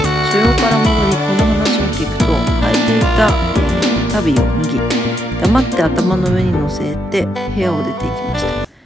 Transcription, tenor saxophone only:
0.05 F#4
0.59 F#4
0.86 E4
1.13 D4
2.21 E4
2.62 D4
3.02 F4
3.29 E4
3.57 D4
7.36 B3
7.62 A3
7.98 B3
8.34 D4

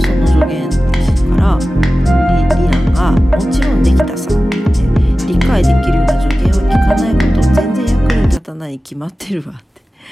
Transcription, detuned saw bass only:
Already playing: F1
0.26 C2
0.71 F1
1.38 F1
1.76 F1
2.06 C2
2.28 F1
3.17 F1
3.54 F1
3.84 C2
4.29 F1
4.74 D#1
4.96 F1
5.34 F1
5.64 C2
5.86 F1
6.75 F1
7.13 F1
7.43 C2
7.87 F1

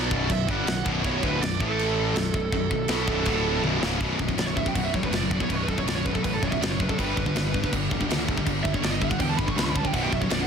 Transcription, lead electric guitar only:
Already playing: D5
0.32 E5
0.49 F#5
1.05 C#5
1.24 B4
1.41 D5
1.61 A4
4.39 D5
4.46 C#5
4.56 E5
4.67 G5
4.75 F#5
4.84 E5
4.95 C#5
5.03 B4
5.14 D5
5.43 C#5
5.52 B4 C#5
5.63 B4
5.69 A4
5.78 C#5
5.88 D5
5.95 C#5
6.06 B4
6.14 A4
6.24 B4
6.34 A4
6.43 C#5
6.51 E5
6.61 D5
6.70 C#5
6.81 B4
6.89 A4
6.98 B4
8.63 E5
8.73 C#5
8.84 D5
8.91 D#5
9.01 E5
9.10 F#5
9.20 G5
9.29 A5
9.37 B5
9.48 C#6
9.58 B5
9.64 C#6
9.69 B5
9.76 A5
9.87 G5
9.94 F#5
10.02 G5
10.13 E5
10.22 C#5
10.31 D5
10.41 F#5

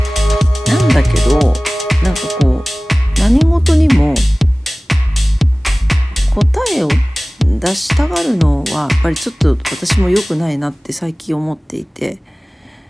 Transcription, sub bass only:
0.16 G#1
0.41 G#1
1.05 G#1
2.05 G#1
2.41 G#1
3.05 G#1
3.41 D#2
3.91 D#2
4.16 G#1
4.41 G#1
5.05 G#1
5.66 F#1
5.80 G#1
6.16 F#1

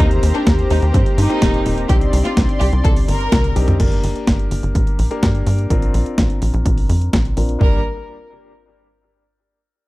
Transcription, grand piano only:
0.00 A#3 C4 D#4 G4
1.30 A#3 C4 D#4 G4
1.89 C4 D4 D#4 G4
3.56 C4 D4 D#4 G4
3.80 A#3 D4 G4 A#4
5.11 A#3 D4 G4 A#4
5.70 C4 D4 F4 A#4
7.37 C4 D4 F4 A#4
7.61 G3 A#3 D4 G4

